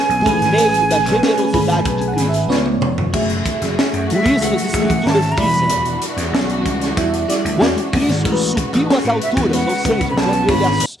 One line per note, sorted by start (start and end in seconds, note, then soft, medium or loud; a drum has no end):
0.00 0.28 G3 medium
0.00 0.28 G#3 medium
0.00 0.28 D4 medium
0.00 0.28 E4 medium
0.00 0.26 B4 medium
0.00 2.46 G#5 loud
0.09 0.23 B1 medium
0.09 closed hi-hat soft
0.25 0.43 A1 loud
0.25 1.15 A3 medium
0.25 1.15 C#4 medium
0.25 1.16 G#4 medium
0.25 1.16 B4 medium
0.25 kick loud
0.25 closed hi-hat medium
0.41 0.58 G#1 medium
0.41 snare soft
0.41 closed hi-hat soft
0.58 1.05 A1 medium
0.58 closed hi-hat medium
0.74 closed hi-hat medium
0.91 closed hi-hat medium
1.05 1.19 B1 medium
1.05 snare soft
1.05 closed hi-hat medium
1.23 snare loud
1.37 1.50 A3 medium
1.37 1.51 C#4 medium
1.37 1.51 G#4 medium
1.37 1.51 B4 medium
1.37 closed hi-hat soft
1.53 1.80 G#1 medium
1.53 2.50 A3 medium
1.53 2.50 C#4 medium
1.53 2.50 G#4 medium
1.53 2.50 B4 medium
1.53 1.69 B5 medium
1.53 kick medium
1.53 open hi-hat medium
1.70 1.85 A5 medium
1.70 snare soft
1.70 closed hi-hat soft
1.85 2.12 B1 medium
1.85 2.06 G#5 medium
1.85 kick medium
1.85 closed hi-hat medium
2.01 closed hi-hat soft
2.08 2.28 F#5 medium
2.17 2.49 G#1 medium
2.17 snare soft
2.17 closed hi-hat medium
2.29 2.49 E5 medium
2.34 closed hi-hat soft
2.48 2.76 C#2 loud
2.48 3.01 B3 medium
2.48 3.01 D4 medium
2.48 3.01 F4 medium
2.48 2.80 C#5 medium
2.48 2.79 D5 medium
2.48 snare medium
2.66 high tom medium
2.81 3.08 F1 medium
2.81 3.11 C#5 medium
2.81 mid tom medium
2.98 floor tom medium
3.13 3.40 F#1 medium
3.13 8.21 E3 medium
3.13 4.14 A3 medium
3.13 5.35 A3 medium
3.13 4.15 F#4 medium
3.13 5.35 F#4 medium
3.13 4.15 G#4 medium
3.13 5.36 G#4 medium
3.13 4.15 E5 medium
3.13 kick loud
3.13 crash medium
3.30 closed hi-hat soft
3.46 kick medium
3.46 closed hi-hat medium
3.61 3.75 F#1 medium
3.61 snare soft
3.61 closed hi-hat soft
3.77 muted slap bass stroke soft
3.77 snare loud
3.93 4.07 F#2 medium
3.93 closed hi-hat soft
4.10 4.44 E5 medium
4.10 closed hi-hat medium
4.25 4.52 C#2 medium
4.25 kick medium
4.25 closed hi-hat soft
4.41 4.67 A3 medium
4.41 4.67 F#4 medium
4.41 4.67 G#4 medium
4.41 4.68 E5 medium
4.41 5.09 F#5 medium
4.41 closed hi-hat medium
4.58 closed hi-hat soft
4.73 5.00 A1 medium
4.73 4.80 G#3 medium
4.73 5.36 F#4 medium
4.73 5.38 G#4 medium
4.73 5.38 E5 medium
4.73 kick medium
4.73 snare soft
4.73 closed hi-hat medium
4.79 5.40 A3 medium
4.90 kick medium
4.90 closed hi-hat soft
5.05 5.31 G#1 medium
5.05 5.33 A5 medium
5.05 snare medium
5.22 closed hi-hat soft
5.32 5.40 A#5 medium
5.37 5.64 E1 medium
5.37 6.40 G3 medium
5.37 7.60 G3 medium
5.37 8.22 D4 medium
5.37 6.40 E4 medium
5.37 6.40 F#4 medium
5.37 7.59 F#4 medium
5.37 6.40 D5 medium
5.37 6.02 B5 loud
5.37 kick loud
5.37 open hi-hat medium
5.54 closed hi-hat medium
5.69 5.95 E1 loud
5.69 closed hi-hat loud
5.85 closed hi-hat soft
6.02 closed hi-hat medium
6.17 6.30 E2 loud
6.17 snare soft
6.17 closed hi-hat medium
6.33 6.65 B1 medium
6.33 snare loud
6.50 closed hi-hat soft
6.65 6.91 C#2 medium
6.65 kick medium
6.65 closed hi-hat medium
6.82 snare soft
6.82 closed hi-hat medium
6.97 7.23 E2 medium
6.97 7.22 G3 medium
6.97 7.23 E4 medium
6.97 7.23 F#4 medium
6.97 7.23 E5 medium
6.97 kick medium
6.97 closed hi-hat medium
7.14 closed hi-hat soft
7.28 7.61 G3 medium
7.28 7.60 E4 medium
7.28 7.60 F#4 medium
7.28 7.60 D5 medium
7.28 snare soft
7.28 closed hi-hat medium
7.45 7.58 D2 medium
7.45 closed hi-hat medium
7.60 7.74 E2 medium
7.60 8.12 G#3 medium
7.60 10.46 G#3 medium
7.60 8.12 E4 medium
7.60 8.12 F#4 medium
7.60 10.46 F#4 medium
7.60 8.13 D5 medium
7.60 snare medium
7.78 closed hi-hat soft
7.93 8.06 D2 medium
7.93 kick medium
7.93 open hi-hat medium
8.08 8.22 G#1 medium
8.08 snare soft
8.08 closed hi-hat soft
8.24 8.51 A1 loud
8.24 10.47 C#3 medium
8.24 9.26 G#3 medium
8.24 10.86 B3 medium
8.24 9.26 C#4 medium
8.24 9.26 F#4 medium
8.24 8.32 A#4 medium
8.24 kick loud
8.24 closed hi-hat medium
8.32 9.30 B4 medium
8.41 closed hi-hat medium
8.57 kick medium
8.57 closed hi-hat medium
8.73 8.86 A1 medium
8.73 closed hi-hat medium
8.88 muted slap bass stroke soft
8.88 snare loud
9.04 9.18 A2 medium
9.04 closed hi-hat medium
9.22 9.30 E5 medium
9.22 closed hi-hat medium
9.37 9.63 E2 medium
9.37 kick medium
9.37 closed hi-hat soft
9.53 9.78 G#3 medium
9.53 9.78 C#4 medium
9.53 9.78 F#4 medium
9.53 9.79 B4 medium
9.53 10.07 F#5 medium
9.53 closed hi-hat medium
9.69 closed hi-hat soft
9.84 10.11 C#2 medium
9.84 10.49 G#3 medium
9.84 10.49 C#4 medium
9.84 10.49 F#4 medium
9.84 10.49 B4 medium
9.84 kick medium
9.84 closed hi-hat medium
10.01 kick medium
10.01 closed hi-hat soft
10.10 10.20 B5 medium
10.16 10.50 B1 medium
10.16 10.52 A5 loud
10.16 snare medium
10.33 closed hi-hat soft
10.48 10.75 G#1 loud
10.48 10.86 C#3 medium
10.48 10.86 D3 medium
10.48 10.86 B3 medium
10.48 10.86 D4 medium
10.48 10.86 F4 medium
10.48 10.86 C#5 medium
10.48 10.86 B5 loud
10.48 kick loud
10.48 open hi-hat medium
10.64 snare soft
10.64 closed hi-hat soft
10.80 10.86 G#1 medium
10.80 closed hi-hat loud